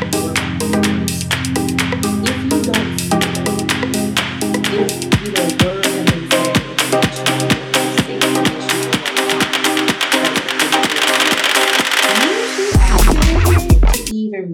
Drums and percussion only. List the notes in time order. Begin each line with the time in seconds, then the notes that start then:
0.02 cross-stick
0.13 open hi-hat
0.37 clap, closed hi-hat
0.60 open hi-hat
0.73 cross-stick, closed hi-hat
0.84 clap, closed hi-hat
1.08 open hi-hat
1.21 closed hi-hat
1.32 clap, closed hi-hat
1.45 closed hi-hat
1.56 cross-stick, open hi-hat
1.69 closed hi-hat
1.80 clap, closed hi-hat
1.92 cross-stick
2.03 open hi-hat
2.27 clap, closed hi-hat
2.51 open hi-hat
2.64 closed hi-hat
2.75 clap, closed hi-hat
2.98 open hi-hat
3.11 closed hi-hat
3.22 clap, closed hi-hat
3.35 closed hi-hat
3.46 cross-stick, open hi-hat
3.59 closed hi-hat
3.70 clap, closed hi-hat
3.83 cross-stick
3.94 open hi-hat
4.18 clap, closed hi-hat
4.41 open hi-hat
4.54 cross-stick, closed hi-hat
4.65 clap, closed hi-hat
4.89 open hi-hat
5.02 closed hi-hat
5.13 kick, clap, closed hi-hat
5.26 closed hi-hat
5.37 clap, open hi-hat
5.50 closed hi-hat
5.60 kick, clap, closed hi-hat
5.84 clap, open hi-hat
6.08 kick, clap, closed hi-hat
6.32 clap, open hi-hat
6.45 closed hi-hat
6.56 kick, clap, closed hi-hat
6.79 clap, open hi-hat
6.92 closed hi-hat
7.03 kick, clap, closed hi-hat
7.16 closed hi-hat
7.27 clap, open hi-hat
7.40 closed hi-hat
7.51 kick, clap, closed hi-hat
7.75 clap, open hi-hat
7.99 kick, clap, closed hi-hat
8.22 clap, open hi-hat
8.35 closed hi-hat
8.46 kick, clap, closed hi-hat
8.70 clap, open hi-hat
8.83 closed hi-hat
8.94 kick, clap, closed hi-hat
9.07 clap, closed hi-hat
9.18 clap, open hi-hat
9.30 clap, closed hi-hat
9.41 kick, clap, closed hi-hat
9.54 clap
9.65 clap, open hi-hat
9.78 clap
9.89 kick, clap, closed hi-hat
10.02 clap
10.13 clap, open hi-hat
10.26 clap, closed hi-hat
10.37 kick, clap, closed hi-hat
10.50 clap
10.60 clap, open hi-hat
10.73 clap, closed hi-hat
10.84 kick, clap, closed hi-hat
10.91 clap
10.97 clap, closed hi-hat
11.03 clap
11.08 clap, open hi-hat
11.15 clap
11.21 clap, closed hi-hat
11.26 clap
11.32 kick, clap, closed hi-hat
11.38 clap
11.45 clap
11.50 clap
11.56 clap, open hi-hat
11.62 clap
11.69 clap
11.74 clap
11.79 kick, clap, closed hi-hat
11.86 clap
11.92 clap
11.98 clap
12.03 clap, open hi-hat
12.10 clap
12.16 clap, closed hi-hat
12.22 clap
12.75 kick, closed hi-hat, crash, shaker
12.88 closed hi-hat
12.99 open hi-hat, shaker
13.11 closed hi-hat, shaker
13.22 kick, snare, closed hi-hat, shaker
13.46 open hi-hat, shaker
13.59 shaker
13.70 kick, closed hi-hat, shaker
13.94 cross-stick, open hi-hat, shaker
14.06 closed hi-hat, shaker